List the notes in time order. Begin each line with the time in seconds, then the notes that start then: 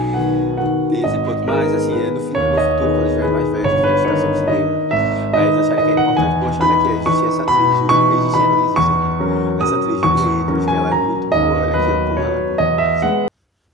Already playing: B1 G#5
0.14 D#3 B3 F#4 F#5
0.58 D#3 B3 F#4 F#5
1.04 G#1 D#5
1.48 D#3 B3 G#4 A#4
1.92 D#3 B3 G#4 B4
2.35 D#2 C#5
2.57 D#5
2.81 D#3 B3 G#4
3.22 D#3 B3 G#4 B4
3.64 G1 C#5
3.84 B4
4.05 D#3 D#4 A#4 C#5
4.48 D#3 D#4 A#4 D#5
4.91 G#1 E5
5.33 D#3 D#4 B4 D#5
5.78 D#3 D#4 B4 D#5
5.97 F#5
6.17 E2 G#5
6.61 E3 D#4 B4 B5
7.06 E3 D#4 B4 C#6
7.48 B2 B5
7.89 E3 D#4 B4 C#6
8.34 E3 D#4 B4 B5
8.76 E2 C#6
9.20 F#3 C#4 A#4
9.61 F#3 C#4 A#4 D#6
10.03 E2 C#6
10.48 F#3 C#4 A#4
10.68 G#5
10.92 F#3 C#4 A#4 A#5
11.32 D#2 D#5
11.74 F#3 B3 B4
12.17 F#3 B3 B4 C#5
12.58 E2 D#5
12.78 E5
13.02 G#3 B3 B4 F#5